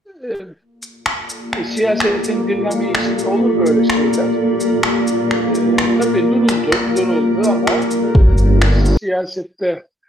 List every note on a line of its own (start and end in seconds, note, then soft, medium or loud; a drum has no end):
0.58 8.11 A#3 medium
0.58 8.17 A#3 medium
0.58 8.11 F4 medium
0.58 8.11 G4 medium
0.58 4.33 A4 medium
0.58 8.11 D5 medium
0.82 shaker medium
1.06 finger snap medium
1.29 shaker medium
1.53 finger snap medium
1.77 shaker soft
2.00 finger snap medium
2.24 shaker medium
2.71 shaker medium
2.95 finger snap loud
3.19 shaker medium
3.66 shaker medium
3.90 finger snap loud
4.13 shaker medium
4.36 8.11 A#4 medium
4.60 shaker medium
4.83 finger snap loud
5.07 shaker medium
5.31 finger snap medium
5.55 shaker medium
5.78 finger snap loud
6.02 shaker medium
6.49 finger snap medium
6.49 shaker medium
6.72 finger snap loud
6.96 shaker medium
7.44 shaker soft
7.67 finger snap medium
7.82 shaker soft
7.91 shaker medium
8.15 8.97 G1 medium
8.15 8.97 A#3 medium
8.15 8.97 F4 medium
8.15 8.97 G4 medium
8.15 8.97 A4 medium
8.15 8.97 D5 medium
8.15 kick loud
8.38 shaker medium
8.62 finger snap loud
8.85 shaker medium